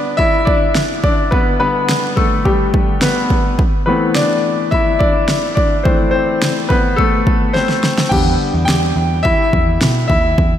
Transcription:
Already playing: grand piano D3 G3 B3 D4 B4 D5
0.17 grand piano E4 E5, kick
0.45 grand piano D4 D5, kick
0.75 snare
1.04 grand piano D4 D5, kick
1.31 grand piano B3 B4, kick
1.60 grand piano D3 G3 B3 B4
1.89 snare
2.16 grand piano A3 A4, kick
2.45 grand piano G3 G4, kick
2.74 kick
3.02 grand piano B3 B4, snare
3.30 kick
3.59 kick
3.86 grand piano E3 A3 B3 C4 B4
4.15 grand piano D4 D5, snare
4.71 grand piano E4 E5, kick
4.99 grand piano D4 D5, kick
5.28 snare
5.55 grand piano D4 D5, kick
5.83 grand piano E3 A3 C4 C5, kick
6.11 grand piano C4 C5
6.42 snare
6.69 grand piano B3 B4, kick
6.96 grand piano A3 A4, kick
7.27 kick
7.53 grand piano C4 C5, snare
7.69 snare
7.84 snare
7.98 snare
8.09 picked electric bass E2, grand piano D3 G3 B3 G4 G5, kick, crash
8.54 picked electric bass E2
8.65 picked electric bass E2, grand piano G4 G5, snare
8.96 picked electric bass E2
9.23 grand piano E4 E5, kick
9.53 picked electric bass E2, kick
9.81 picked electric bass B2, snare
10.08 picked electric bass D#2, grand piano E4 E5, kick
10.38 picked electric bass E2, kick

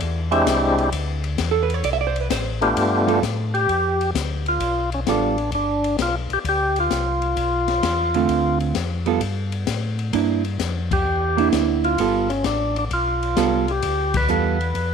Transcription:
Already playing: hollow-body jazz guitar D5
0.00 tonewheel organ E2, kick, ride
0.31 tonewheel organ G#3 C4 D4 E4 G4, hollow-body jazz guitar E5, ride
0.46 tonewheel organ C2, kick, snare, hi-hat pedal, ride
0.78 ride
0.92 tonewheel organ D2, kick, ride
1.24 ride
1.38 tonewheel organ E2, kick, snare, hi-hat pedal, ride
1.51 hollow-body jazz guitar A4
1.63 hollow-body jazz guitar B4
1.70 ride
1.74 hollow-body jazz guitar C#5
1.84 tonewheel organ C2, hollow-body jazz guitar D5, kick, ride
1.93 hollow-body jazz guitar E5
2.01 hollow-body jazz guitar D5
2.07 hollow-body jazz guitar C5
2.16 ride
2.20 hollow-body jazz guitar B4
2.30 tonewheel organ A1, hollow-body jazz guitar C5, kick, snare, hi-hat pedal, ride
2.61 tonewheel organ A3 B3 D4 F4 G4, ride
2.76 tonewheel organ G2, kick, ride
3.07 hollow-body jazz guitar G3 B3 F4 A4, ride
3.22 tonewheel organ A2, kick, snare, hi-hat pedal, ride
3.54 tonewheel organ G4, ride
3.69 tonewheel organ F2, kick, ride
4.01 ride
4.15 tonewheel organ D2, kick, snare, hi-hat pedal, ride
4.46 tonewheel organ F4, ride
4.60 tonewheel organ B1, kick, ride
4.92 tonewheel organ C#4, ride
5.06 tonewheel organ A1 D4, hollow-body jazz guitar G3 B3 F4 A4, kick, snare, hi-hat pedal, ride
5.38 ride
5.52 tonewheel organ G1 D4, kick, ride
5.84 ride
5.98 tonewheel organ B1 F4, kick, snare, hi-hat pedal, ride
6.30 tonewheel organ B1 G4, ride
6.45 tonewheel organ D2, kick, ride
6.49 tonewheel organ G4
6.76 ride
6.80 tonewheel organ F4
6.90 tonewheel organ C2, kick, snare, hi-hat pedal, ride
7.22 ride
7.36 tonewheel organ B1, kick, ride
7.68 snare, ride
7.83 tonewheel organ E2, kick, snare, hi-hat pedal, ride
8.14 hollow-body jazz guitar D3 A3 C4 F4, ride
8.29 tonewheel organ D2, kick, ride
8.60 ride
8.75 tonewheel organ F2, kick, snare, hi-hat pedal, ride
9.06 hollow-body jazz guitar G3 B3 F4 A4, ride
9.21 tonewheel organ G2, kick, ride
9.52 ride
9.67 tonewheel organ A2, kick, snare, hi-hat pedal, ride
9.99 ride
10.13 tonewheel organ G2, hollow-body jazz guitar A#3 D4 E4, kick, ride
10.45 ride
10.60 tonewheel organ F2, kick, snare, hi-hat pedal, ride
10.91 tonewheel organ G4, kick, ride
11.05 tonewheel organ E2
11.37 hollow-body jazz guitar A#3 D4 E4, ride
11.52 tonewheel organ D2, kick, snare, hi-hat pedal, ride
11.84 tonewheel organ F4, ride
11.98 tonewheel organ G1, hollow-body jazz guitar G3 B3 F4 A4, kick, ride
12.29 tonewheel organ C#4, ride
12.44 tonewheel organ A1 D4, kick, snare, hi-hat pedal, ride
12.76 tonewheel organ D4, ride
12.91 tonewheel organ B1 F4, kick, ride
13.23 ride
13.37 tonewheel organ C2, hollow-body jazz guitar G3 B3 F4 A4, kick, snare, hi-hat pedal, ride
13.68 tonewheel organ G4, ride
13.82 tonewheel organ D2, kick, ride
14.14 tonewheel organ B4, kick, ride
14.28 tonewheel organ E2, hollow-body jazz guitar G3 B3 F4 A4, hi-hat pedal
14.61 ride
14.74 tonewheel organ F2, kick, ride

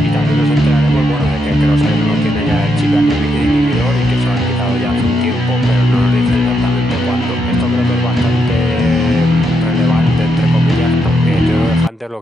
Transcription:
Already playing: fingered electric bass A1, distorted electric guitar D3 A3 D4
0.23 distorted electric guitar A3 D4, open hi-hat
0.56 fingered electric bass D2, distorted electric guitar D3 A3 D4, snare, open hi-hat
0.88 distorted electric guitar A3 D4, kick, open hi-hat
1.19 fingered electric bass D2, distorted electric guitar D3 A3 D4, kick, open hi-hat
1.50 fingered electric bass D2, distorted electric guitar A3 D4, open hi-hat
1.82 fingered electric bass A1, distorted electric guitar D3 A3 D4, snare, open hi-hat
2.14 distorted electric guitar A3 D4, open hi-hat
2.31 kick
2.45 fingered electric bass A1, distorted electric guitar D3 A3 D4, kick, open hi-hat
2.77 distorted electric guitar A3 D4, open hi-hat
3.09 fingered electric bass D2, distorted electric guitar D3 A3 D4, snare, open hi-hat
3.40 distorted electric guitar A3 D4, kick, open hi-hat
3.72 fingered electric bass B1, distorted electric guitar B2 F#3 B3, kick, crash
4.03 fingered electric bass B1, distorted electric guitar F#3 B3, open hi-hat
4.35 fingered electric bass F#2, distorted electric guitar B2 F#3 B3, snare, open hi-hat
4.67 distorted electric guitar F#3 B3, open hi-hat
4.84 kick
4.98 fingered electric bass F#2, distorted electric guitar B2 F#3 B3, kick, open hi-hat
5.31 distorted electric guitar F#3 B3, open hi-hat
5.62 fingered electric bass B1, distorted electric guitar B2 F#3 B3, snare, open hi-hat
5.94 distorted electric guitar F#3 B3, kick, open hi-hat
6.26 fingered electric bass B1, distorted electric guitar B2 F#3 B3, kick, open hi-hat
6.58 fingered electric bass B1, distorted electric guitar F#3 B3, open hi-hat
6.89 fingered electric bass F#2, distorted electric guitar B2 F#3 B3, snare, open hi-hat
7.21 distorted electric guitar F#3 B3, open hi-hat
7.37 kick
7.52 fingered electric bass F#2, distorted electric guitar B2 F#3 B3, kick, open hi-hat
7.84 distorted electric guitar F#3 B3, open hi-hat
8.16 fingered electric bass F#1, distorted electric guitar B2 F#3 B3, snare, open hi-hat
8.47 fingered electric bass E1, distorted electric guitar F#3 B3, kick, open hi-hat
8.78 distorted electric guitar E2 B2 E3, fingered electric bass E2, kick, crash
9.10 fingered electric bass E2, distorted electric guitar B2 E3, open hi-hat
9.42 fingered electric bass B1, distorted electric guitar E2 B2 E3, snare, open hi-hat
9.74 distorted electric guitar B2 E3, open hi-hat
9.91 kick
10.06 fingered electric bass B1, distorted electric guitar E2 B2 E3, kick, open hi-hat
10.38 distorted electric guitar B2 E3, open hi-hat
10.69 distorted electric guitar E2 B2 E3, fingered electric bass E2, snare, open hi-hat
11.00 distorted electric guitar B2 E3, kick, open hi-hat
11.33 distorted electric guitar E2 B2 E3, fingered electric bass E2, kick, open hi-hat
11.64 fingered electric bass E2, distorted electric guitar B2 E3, open hi-hat

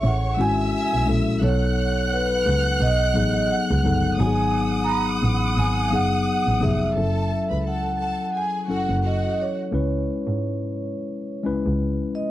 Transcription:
Already playing: tine electric piano C#4 E4 G#4 A4, violin section C#5 C#6
0.04 double bass A1, vibraphone F#5
0.37 double bass G#1, tine electric piano G#3 C#4 E4 F#4, violin section E5 E6, vibraphone G#5
0.93 double bass B1
1.06 double bass A#1, tine electric piano G#3 C#4 E4 A4
1.40 double bass B1, tine electric piano F#3 B3 D#4 A4, vibraphone C#5, violin section F#5 F#6
2.08 vibraphone C#5
2.13 vibraphone B4
2.47 double bass C#2
2.81 double bass B1, vibraphone D#5
3.14 double bass A1, tine electric piano F#3 B3 D#4 G#4
3.51 vibraphone F#5
3.71 double bass C#2
3.83 double bass G1, tine electric piano F#3 B3 D#4 A4
4.18 double bass G#1, tine electric piano F#3 B3 D#4 F#4, violin section F#5 D#6, vibraphone G#5
4.27 tine electric piano G#4
4.84 vibraphone A#5
4.90 vibraphone B5
5.23 double bass A1
5.57 double bass G#1, vibraphone G#5
5.88 tine electric piano F#3 B3, vibraphone F5
5.92 double bass F#1, tine electric piano D#4 G#4, vibraphone F#5
6.47 double bass A1
6.60 double bass F1, tine electric piano F#3 B3 D#4 G#4, vibraphone E5
6.95 double bass F#1, tine electric piano F#3 C#4 E4 A4, violin section A4 A5
7.50 double bass C#2, violin section B4 B5
7.65 violin section A4 A5, vibraphone F#5
7.99 violin section A4 A5, vibraphone F#5
8.34 violin section G#4 G#5, vibraphone G#5
8.68 double bass F#1, tine electric piano F#3 C#4 E4 A4, violin section F#4 F#5, vibraphone F#5
8.89 double bass F#1
9.03 violin section F#4 F#5, vibraphone D#5
9.41 vibraphone C#5
9.71 double bass C#2, tine electric piano G#3 C#4 E4 B4
10.27 double bass G#2
11.43 double bass C#2, tine electric piano G#3 C#4 E4 B4
11.66 double bass C#2
12.15 vibraphone D#5

